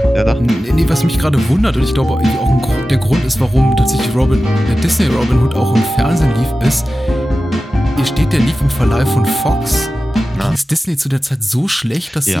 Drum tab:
HH |x-x-x-x-xxx-x-x-|x-x-xxx-x-x-x-x-|x-x-xxx---------|x-x-xxx-x-x-x-x-|
SD |----o--o----o--o|----o--o----o-o-|----o--ooooooooo|----o--o----o-o-|
BD |o-o---oo--o---o-|o-----o-o-------|o-o---oo--------|o-----o-o-------|

HH |x-x-x-x-x-x-x-x-|x-x-x-x-x-x-x-x-|
SD |----o--o----o--o|----o--o----o--o|
BD |o-o---oo--o---o-|o-----o-o-------|